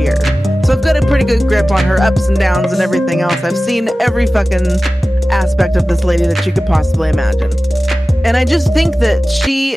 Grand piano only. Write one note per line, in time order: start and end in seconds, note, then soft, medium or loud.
0.06 0.42 D5 medium
0.45 0.61 D#5 medium
0.64 0.80 C5 medium
0.83 0.99 C5 medium
1.02 1.19 C5 loud
1.21 1.38 A#4 medium
1.40 1.57 C5 medium
1.59 1.95 D5 medium
1.97 2.14 C5 medium
2.16 2.33 C5 medium
2.35 2.52 D5 medium
2.55 2.72 D#5 loud
2.74 2.90 D5 medium
2.93 3.10 C5 medium
3.12 3.48 D5 medium
3.50 3.86 C5 medium
3.88 4.05 A#4 medium
4.07 4.24 C5 loud
4.27 4.43 A#4 medium
4.46 4.63 C5 medium
4.65 5.01 D5 medium
5.03 5.20 C5 medium
5.23 5.39 C5 medium
5.41 5.58 D5 medium
5.61 5.77 D#5 loud
5.80 5.97 D5 medium
5.98 6.15 C5 medium
6.18 6.54 D5 medium
6.56 6.73 D#5 medium
6.75 6.92 C5 medium
6.94 7.11 C5 medium
7.14 7.30 C5 loud
7.32 7.49 A#4 medium
7.52 7.68 C5 medium
7.70 8.06 D5 medium
8.09 8.26 C5 medium
8.28 8.45 C5 medium
8.47 8.64 D5 medium
8.66 8.83 D#5 loud
8.85 9.02 D5 medium
9.05 9.21 C5 medium
9.24 9.47 D5 medium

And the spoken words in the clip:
years, so I've got a pretty good grip on her ups and downs and everything else. I've seen every fucking aspect of this lady that you could possibly imagine. And I just think that she